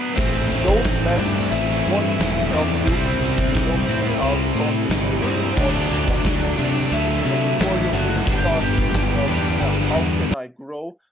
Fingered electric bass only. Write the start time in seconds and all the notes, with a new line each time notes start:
0.18 A1
0.50 A1
0.85 A1
1.18 G2
1.52 A1
1.86 G2
2.19 E1
2.53 E2
2.87 C2
3.19 C2
3.56 C2
3.87 A2
4.22 C2
4.55 A2
4.89 G1
5.23 G2
5.57 D2
5.90 D2
6.25 D2
6.58 C3
6.91 D2
7.25 C3
7.60 A1
7.92 F#1
8.27 G1
8.60 G1
8.94 G1
9.28 E2
9.61 G1
9.95 E2
10.30 D2